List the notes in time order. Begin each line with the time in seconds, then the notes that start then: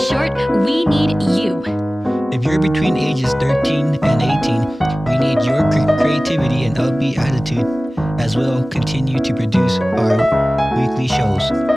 0.10 C#2 C#5
0.35 B4
0.49 B3 C#4 E4
0.86 G#1 G#2
1.26 B3 C#4 E4
1.66 G#2
2.05 G#3 B3 C4 F#4
2.45 D#2 D#3
2.83 G#3 B3 C4 F#4
3.24 C#2 B4
3.49 C#5
3.62 B3 C#4 E4
4.02 G#1 G#2 E5
4.21 F#5
4.29 G#5
4.41 B3 C#4 E4
4.80 G#1 F#5
5.06 E5
5.19 B3 C#4 E4
5.36 D#5
5.47 E5
5.59 G#1 G#2
5.88 D#5
5.98 B3 C#4 E4 D#5
6.27 C#5
6.38 G#1
6.77 B3 C#4 E4
7.17 G#1
7.57 B3 C#4 E4
7.97 G#1
8.35 B3 C#4 E4
8.75 G#1
9.14 B3 C#4 E4
9.54 F#2 B4
9.81 C#5
9.92 A3 E4 F#4
10.10 D#5
10.19 E5
10.31 C#2 C#3
10.58 G#5
10.71 A3 E4 F#4
11.10 C#2 F#5
11.38 E5
11.50 B3 C#4 E4
11.69 D#5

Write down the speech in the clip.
short, we need you. If you're between ages 13 and 18, we need your cre- creativity and upbeat attitude as we'll continue to produce our weekly shows.